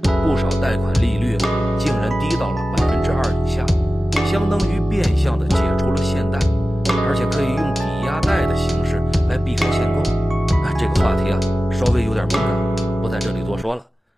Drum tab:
HH |xxxxxx|xxxxxx|xxxxxx|xxxxxx|
SD |---r--|---r--|---r--|---r--|
BD |o-o---|o-o--o|o-o---|o-o--o|

HH |xxxxxx|
SD |---r--|
BD |o-o---|